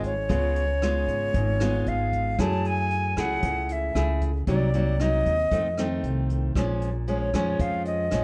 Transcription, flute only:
0, 0, Header, 1, 2, 480
1, 0, Start_track
1, 0, Key_signature, -5, "major"
1, 0, Tempo, 520833
1, 280, Time_signature, 4, 2, 24, 8
1, 7586, End_track
2, 0, Start_track
2, 0, Title_t, "Flute"
2, 0, Program_c, 0, 73
2, 55, Note_on_c, 0, 73, 88
2, 1735, Note_on_c, 0, 77, 76
2, 1749, Note_off_c, 0, 73, 0
2, 2210, Note_on_c, 0, 81, 86
2, 2224, Note_off_c, 0, 77, 0
2, 2459, Note_on_c, 0, 80, 96
2, 2473, Note_off_c, 0, 81, 0
2, 2949, Note_on_c, 0, 78, 85
2, 2963, Note_off_c, 0, 80, 0
2, 3431, Note_on_c, 0, 76, 71
2, 3445, Note_off_c, 0, 78, 0
2, 3896, Note_off_c, 0, 76, 0
2, 4140, Note_on_c, 0, 74, 82
2, 4619, Note_on_c, 0, 75, 93
2, 4632, Note_off_c, 0, 74, 0
2, 5569, Note_off_c, 0, 75, 0
2, 6537, Note_on_c, 0, 73, 70
2, 7009, Note_on_c, 0, 77, 82
2, 7023, Note_off_c, 0, 73, 0
2, 7240, Note_off_c, 0, 77, 0
2, 7246, Note_on_c, 0, 75, 78
2, 7586, Note_off_c, 0, 75, 0
2, 7586, End_track
0, 0, End_of_file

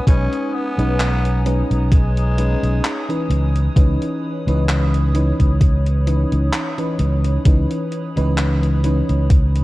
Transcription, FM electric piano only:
0, 0, Header, 1, 2, 480
1, 0, Start_track
1, 0, Tempo, 923077
1, 38, Time_signature, 4, 2, 24, 8
1, 5010, End_track
2, 0, Start_track
2, 0, Title_t, "FM electric piano"
2, 0, Program_c, 0, 5
2, 35, Note_on_c, 0, 56, 84
2, 38, Note_on_c, 0, 61, 76
2, 41, Note_on_c, 0, 63, 81
2, 43, Note_on_c, 0, 71, 96
2, 376, Note_off_c, 0, 56, 0
2, 377, Note_off_c, 0, 61, 0
2, 379, Note_off_c, 0, 63, 0
2, 380, Note_off_c, 0, 71, 0
2, 404, Note_on_c, 0, 56, 89
2, 407, Note_on_c, 0, 61, 77
2, 410, Note_on_c, 0, 63, 76
2, 412, Note_on_c, 0, 71, 93
2, 729, Note_off_c, 0, 56, 0
2, 731, Note_off_c, 0, 61, 0
2, 732, Note_off_c, 0, 63, 0
2, 733, Note_off_c, 0, 71, 0
2, 754, Note_on_c, 0, 56, 79
2, 756, Note_on_c, 0, 61, 73
2, 759, Note_on_c, 0, 63, 69
2, 762, Note_on_c, 0, 71, 91
2, 1209, Note_off_c, 0, 56, 0
2, 1211, Note_off_c, 0, 61, 0
2, 1212, Note_off_c, 0, 63, 0
2, 1214, Note_off_c, 0, 71, 0
2, 1234, Note_on_c, 0, 56, 77
2, 1236, Note_on_c, 0, 61, 69
2, 1239, Note_on_c, 0, 63, 69
2, 1241, Note_on_c, 0, 71, 81
2, 1575, Note_off_c, 0, 56, 0
2, 1576, Note_off_c, 0, 61, 0
2, 1578, Note_off_c, 0, 63, 0
2, 1579, Note_off_c, 0, 71, 0
2, 1604, Note_on_c, 0, 52, 73
2, 1606, Note_on_c, 0, 61, 66
2, 1608, Note_on_c, 0, 63, 64
2, 1611, Note_on_c, 0, 71, 84
2, 1929, Note_off_c, 0, 52, 0
2, 1930, Note_off_c, 0, 61, 0
2, 1931, Note_off_c, 0, 63, 0
2, 1933, Note_off_c, 0, 71, 0
2, 1953, Note_on_c, 0, 52, 83
2, 1956, Note_on_c, 0, 61, 80
2, 1960, Note_on_c, 0, 63, 79
2, 1961, Note_on_c, 0, 71, 96
2, 2295, Note_off_c, 0, 52, 0
2, 2296, Note_off_c, 0, 61, 0
2, 2298, Note_off_c, 0, 63, 0
2, 2299, Note_off_c, 0, 71, 0
2, 2325, Note_on_c, 0, 52, 91
2, 2328, Note_on_c, 0, 61, 83
2, 2330, Note_on_c, 0, 63, 85
2, 2333, Note_on_c, 0, 71, 100
2, 2650, Note_off_c, 0, 52, 0
2, 2651, Note_off_c, 0, 61, 0
2, 2652, Note_off_c, 0, 63, 0
2, 2654, Note_off_c, 0, 71, 0
2, 2673, Note_on_c, 0, 52, 80
2, 2676, Note_on_c, 0, 61, 72
2, 2679, Note_on_c, 0, 63, 73
2, 2681, Note_on_c, 0, 71, 88
2, 3129, Note_off_c, 0, 52, 0
2, 3131, Note_off_c, 0, 61, 0
2, 3132, Note_off_c, 0, 63, 0
2, 3133, Note_off_c, 0, 71, 0
2, 3153, Note_on_c, 0, 52, 72
2, 3156, Note_on_c, 0, 61, 68
2, 3159, Note_on_c, 0, 63, 67
2, 3161, Note_on_c, 0, 71, 83
2, 3495, Note_off_c, 0, 52, 0
2, 3496, Note_off_c, 0, 61, 0
2, 3498, Note_off_c, 0, 63, 0
2, 3499, Note_off_c, 0, 71, 0
2, 3523, Note_on_c, 0, 52, 74
2, 3526, Note_on_c, 0, 61, 67
2, 3529, Note_on_c, 0, 63, 69
2, 3531, Note_on_c, 0, 71, 82
2, 3849, Note_off_c, 0, 52, 0
2, 3850, Note_off_c, 0, 61, 0
2, 3852, Note_off_c, 0, 63, 0
2, 3853, Note_off_c, 0, 71, 0
2, 3873, Note_on_c, 0, 52, 88
2, 3876, Note_on_c, 0, 61, 77
2, 3879, Note_on_c, 0, 63, 77
2, 3881, Note_on_c, 0, 71, 96
2, 4215, Note_off_c, 0, 52, 0
2, 4216, Note_off_c, 0, 61, 0
2, 4218, Note_off_c, 0, 63, 0
2, 4219, Note_off_c, 0, 71, 0
2, 4243, Note_on_c, 0, 52, 89
2, 4245, Note_on_c, 0, 61, 79
2, 4248, Note_on_c, 0, 63, 82
2, 4251, Note_on_c, 0, 71, 99
2, 4569, Note_off_c, 0, 52, 0
2, 4570, Note_off_c, 0, 61, 0
2, 4571, Note_off_c, 0, 63, 0
2, 4573, Note_off_c, 0, 71, 0
2, 4595, Note_on_c, 0, 52, 81
2, 4597, Note_on_c, 0, 61, 73
2, 4600, Note_on_c, 0, 63, 76
2, 4603, Note_on_c, 0, 71, 87
2, 5010, Note_off_c, 0, 52, 0
2, 5010, Note_off_c, 0, 61, 0
2, 5010, Note_off_c, 0, 63, 0
2, 5010, Note_off_c, 0, 71, 0
2, 5010, End_track
0, 0, End_of_file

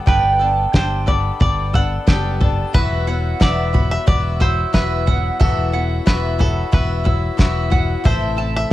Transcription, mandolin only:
0, 0, Header, 1, 2, 480
1, 0, Start_track
1, 0, Tempo, 665188
1, 52, Time_signature, 4, 2, 24, 8
1, 6295, End_track
2, 0, Start_track
2, 0, Title_t, "Mandolin"
2, 0, Program_c, 0, 25
2, 0, Note_on_c, 0, 81, 68
2, 0, Note_on_c, 0, 88, 74
2, 53, Note_on_c, 0, 79, 78
2, 287, Note_off_c, 0, 81, 0
2, 293, Note_off_c, 0, 88, 0
2, 296, Note_on_c, 0, 81, 65
2, 532, Note_on_c, 0, 67, 69
2, 770, Note_off_c, 0, 81, 0
2, 773, Note_on_c, 0, 83, 69
2, 1009, Note_off_c, 0, 79, 0
2, 1012, Note_on_c, 0, 74, 66
2, 1255, Note_on_c, 0, 88, 70
2, 1487, Note_off_c, 0, 67, 0
2, 1496, Note_on_c, 0, 67, 76
2, 1733, Note_off_c, 0, 83, 0
2, 1736, Note_on_c, 0, 81, 62
2, 1976, Note_off_c, 0, 88, 0
2, 1977, Note_off_c, 0, 74, 0
2, 1978, Note_off_c, 0, 67, 0
2, 1978, Note_off_c, 0, 81, 0
2, 1979, Note_on_c, 0, 76, 78
2, 2219, Note_on_c, 0, 78, 70
2, 2450, Note_off_c, 0, 76, 0
2, 2459, Note_on_c, 0, 76, 72
2, 2699, Note_on_c, 0, 83, 71
2, 2928, Note_off_c, 0, 76, 0
2, 2937, Note_on_c, 0, 76, 74
2, 3174, Note_off_c, 0, 83, 0
2, 3177, Note_on_c, 0, 88, 71
2, 3180, Note_off_c, 0, 78, 0
2, 3410, Note_off_c, 0, 76, 0
2, 3418, Note_on_c, 0, 76, 77
2, 3660, Note_on_c, 0, 78, 70
2, 3885, Note_off_c, 0, 76, 0
2, 3894, Note_on_c, 0, 76, 76
2, 4129, Note_off_c, 0, 78, 0
2, 4137, Note_off_c, 0, 88, 0
2, 4138, Note_on_c, 0, 78, 63
2, 4369, Note_off_c, 0, 76, 0
2, 4378, Note_on_c, 0, 76, 71
2, 4613, Note_on_c, 0, 83, 73
2, 4843, Note_off_c, 0, 76, 0
2, 4852, Note_on_c, 0, 76, 71
2, 5086, Note_off_c, 0, 83, 0
2, 5089, Note_on_c, 0, 88, 69
2, 5095, Note_off_c, 0, 78, 0
2, 5322, Note_off_c, 0, 76, 0
2, 5331, Note_on_c, 0, 76, 72
2, 5568, Note_on_c, 0, 78, 65
2, 5801, Note_off_c, 0, 76, 0
2, 5808, Note_off_c, 0, 88, 0
2, 5809, Note_off_c, 0, 78, 0
2, 5810, Note_on_c, 0, 76, 73
2, 6047, Note_on_c, 0, 81, 64
2, 6281, Note_off_c, 0, 76, 0
2, 6295, Note_off_c, 0, 81, 0
2, 6295, End_track
0, 0, End_of_file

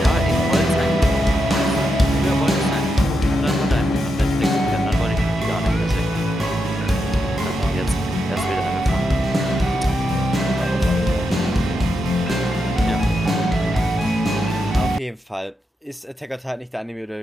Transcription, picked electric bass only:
0, 0, Header, 1, 2, 480
1, 0, Start_track
1, 0, Key_signature, 3, "major"
1, 0, Tempo, 490196
1, 1009, Time_signature, 4, 2, 24, 8
1, 14670, End_track
2, 0, Start_track
2, 0, Title_t, "Picked electric bass"
2, 0, Program_c, 0, 34
2, 50, Note_on_c, 0, 28, 90
2, 376, Note_off_c, 0, 28, 0
2, 535, Note_on_c, 0, 28, 89
2, 858, Note_off_c, 0, 28, 0
2, 1003, Note_on_c, 0, 37, 95
2, 1329, Note_off_c, 0, 37, 0
2, 1485, Note_on_c, 0, 37, 96
2, 1648, Note_off_c, 0, 37, 0
2, 1726, Note_on_c, 0, 37, 77
2, 1888, Note_off_c, 0, 37, 0
2, 1954, Note_on_c, 0, 37, 92
2, 2282, Note_off_c, 0, 37, 0
2, 2438, Note_on_c, 0, 37, 85
2, 2763, Note_off_c, 0, 37, 0
2, 2911, Note_on_c, 0, 37, 87
2, 3073, Note_off_c, 0, 37, 0
2, 3153, Note_on_c, 0, 37, 76
2, 3314, Note_off_c, 0, 37, 0
2, 3381, Note_on_c, 0, 37, 82
2, 3545, Note_off_c, 0, 37, 0
2, 3633, Note_on_c, 0, 37, 73
2, 3793, Note_off_c, 0, 37, 0
2, 3865, Note_on_c, 0, 37, 88
2, 4027, Note_off_c, 0, 37, 0
2, 4108, Note_on_c, 0, 37, 93
2, 4270, Note_off_c, 0, 37, 0
2, 4346, Note_on_c, 0, 37, 89
2, 4508, Note_off_c, 0, 37, 0
2, 4578, Note_on_c, 0, 32, 85
2, 4743, Note_off_c, 0, 32, 0
2, 4822, Note_on_c, 0, 33, 86
2, 5037, Note_off_c, 0, 33, 0
2, 5060, Note_on_c, 0, 33, 70
2, 5276, Note_off_c, 0, 33, 0
2, 5311, Note_on_c, 0, 33, 86
2, 5523, Note_off_c, 0, 33, 0
2, 5540, Note_on_c, 0, 33, 70
2, 5757, Note_off_c, 0, 33, 0
2, 5779, Note_on_c, 0, 33, 77
2, 6208, Note_off_c, 0, 33, 0
2, 6264, Note_on_c, 0, 32, 76
2, 6744, Note_off_c, 0, 32, 0
2, 6744, Note_on_c, 0, 30, 77
2, 6959, Note_off_c, 0, 30, 0
2, 6986, Note_on_c, 0, 30, 73
2, 7201, Note_off_c, 0, 30, 0
2, 7237, Note_on_c, 0, 30, 78
2, 7448, Note_off_c, 0, 30, 0
2, 7470, Note_on_c, 0, 30, 66
2, 7684, Note_off_c, 0, 30, 0
2, 7713, Note_on_c, 0, 30, 87
2, 8138, Note_off_c, 0, 30, 0
2, 8196, Note_on_c, 0, 30, 75
2, 8620, Note_off_c, 0, 30, 0
2, 8674, Note_on_c, 0, 36, 86
2, 8887, Note_off_c, 0, 36, 0
2, 8912, Note_on_c, 0, 36, 76
2, 9126, Note_off_c, 0, 36, 0
2, 9161, Note_on_c, 0, 36, 81
2, 9372, Note_off_c, 0, 36, 0
2, 9396, Note_on_c, 0, 36, 65
2, 9609, Note_off_c, 0, 36, 0
2, 9635, Note_on_c, 0, 36, 82
2, 10061, Note_off_c, 0, 36, 0
2, 10116, Note_on_c, 0, 36, 84
2, 10542, Note_off_c, 0, 36, 0
2, 10596, Note_on_c, 0, 29, 83
2, 10810, Note_off_c, 0, 29, 0
2, 10839, Note_on_c, 0, 29, 81
2, 11052, Note_off_c, 0, 29, 0
2, 11080, Note_on_c, 0, 29, 84
2, 11293, Note_off_c, 0, 29, 0
2, 11315, Note_on_c, 0, 29, 70
2, 11530, Note_off_c, 0, 29, 0
2, 11559, Note_on_c, 0, 29, 82
2, 11985, Note_off_c, 0, 29, 0
2, 12041, Note_on_c, 0, 35, 77
2, 12467, Note_off_c, 0, 35, 0
2, 12512, Note_on_c, 0, 33, 88
2, 12730, Note_off_c, 0, 33, 0
2, 12758, Note_on_c, 0, 33, 75
2, 12974, Note_off_c, 0, 33, 0
2, 13000, Note_on_c, 0, 33, 83
2, 13215, Note_off_c, 0, 33, 0
2, 13241, Note_on_c, 0, 33, 68
2, 13455, Note_off_c, 0, 33, 0
2, 13476, Note_on_c, 0, 33, 79
2, 13905, Note_off_c, 0, 33, 0
2, 13954, Note_on_c, 0, 32, 76
2, 14384, Note_off_c, 0, 32, 0
2, 14435, Note_on_c, 0, 30, 85
2, 14653, Note_off_c, 0, 30, 0
2, 14670, End_track
0, 0, End_of_file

